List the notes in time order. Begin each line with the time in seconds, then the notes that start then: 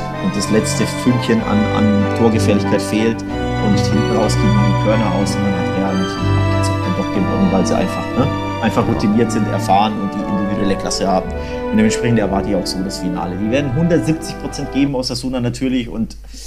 Already playing: F#2 A3 C4 D#4 A4 C5 F#5 A5
0.06 D#5
0.11 A3 C4 D#4 A4 C5 D#5 C6 D#6
0.21 D#4
0.29 C4
0.37 F#3
0.43 F#1 F#2 D4 D5 B5 D6
0.51 C4
0.58 D#4
0.66 A4
0.73 A3 C4 D#4 A4 C5
0.82 D#5
0.91 A5
0.99 D#5
1.07 A3 C4 D#4 A4 C5 A5 C6
1.15 D#4
1.23 C4
1.30 F#3
1.38 G1 G2 G3 B3 B4 D5 G5 B5
1.53 D4
1.61 G4
1.70 G3 D4 G4 B4
1.86 G5
1.94 D5
2.01 G3 A3 D4 G4 A4 B4 F#5 A5
2.10 D4
2.17 B3
2.25 D3
2.32 G1 G2 G3 G4 D5 G5
2.40 B3
2.47 D4
2.55 G4
2.63 G3 D4 G4 B4
2.80 G5
2.89 D5
2.96 G3 D4 G4 B4
3.05 D4
3.13 B3
3.21 D3
3.28 B1 B2 F#3 B3 B4 D5 F#5 B5
3.44 D4
3.52 F#4
3.58 F#3 D4 F#4 B4
3.69 D5
3.77 F#5
3.85 D5
3.92 F#3 D4 F#4 B4 F#5 D6 F#6
4.01 D4
4.10 B3
4.17 F#3
4.23 B1 B2 D4 D5 B5 D6
4.32 B3
4.40 D4
4.48 F#4
4.55 F#3 D4 F#4 B4
4.64 D5
4.72 F#5
4.81 D5
4.88 F#3 C#4 D4 F#4 B4 C#5 A5 C#6
4.97 D4
5.05 B3
5.13 F#3
5.20 G1 G2 B3 B4 D5 G5 B5
5.29 B3
5.37 D4
5.45 E4
5.52 E3 D4 E4 B4 D5
5.62 D5
5.70 E5
5.78 D5
5.85 E3 D4 E4 G4 B4 D5 G5 E6 G6
5.94 D4
6.02 B3
6.09 D3
6.17 G1 G2 E4 E5 B5 E6
6.25 B3
6.33 D4
6.48 E3 D4 E4 B4 D5
6.58 D5
6.75 D5
6.82 E3 D4 E4 B4 D5 B5 D6
6.91 D4
6.99 B3
7.07 D3
7.12 G1 G2 E3 A#3 E4 A#4 D5 G5 A#5
7.22 G3
7.30 D4
7.46 D4 E4 G4
7.55 D5
7.80 E3 D4 E4 G4 D5 E5 A#5 E6
7.97 G3
8.05 D3
8.10 G1 G2 E3 D4 E4 D5 A#5 D6
8.20 G3
8.28 D4
8.44 D4 E4 G4
8.54 D5
8.63 E5
8.79 E3 A#3 D4 E4 G4 A#4 D5 G5 A#5
8.88 D4
8.97 G3
9.05 D3
9.13 A1 A2 F#3 A#3 D4 A#4 D5 F#5 A#5
9.22 F#3
9.31 D4
9.40 F#4
9.50 D4
9.58 D5
9.67 F#5
9.76 D5
9.85 F#3 A3 D4 F#4 A4 D5 F#5 A5
9.94 D4
10.02 F#3
10.10 A3
10.18 A1 A2 E3 E4 A4 C#5
10.26 A3
10.35 C#4
10.43 E4
10.52 F#4 A4
10.70 G3 G4 E5
10.78 C#5
10.88 A3 A4
10.96 C#4
11.05 A3
11.13 E3
11.21 D2 D3 A3 B3 B4 D5 F#5 A5
11.38 A3
11.54 F#4 D5 F#5
11.72 A4
11.87 A3 D4 A4 D5 F#5 A5
12.05 A3
12.18 D2 D3 F#3 A3 F#4 D5 A5
12.23 F#5
12.37 D4
12.52 E3 E4 F#4 D5 F#5
12.70 A4
12.86 D3 F#3 A3 D4 D5 F#5 A5
13.04 A3 C#5
13.18 G1 G2 E3 B3 E4 B4 G5
13.35 G3
13.50 G3 B4 E5 G5
13.68 G4
13.85 B3 B4 E5 G5
14.02 G3
14.16 G1 G2 G3 B3 G4 B4 G5
14.33 B3
14.49 E4 B4 E5 G5
14.66 G4
14.82 B3 D4 B4 E5 G5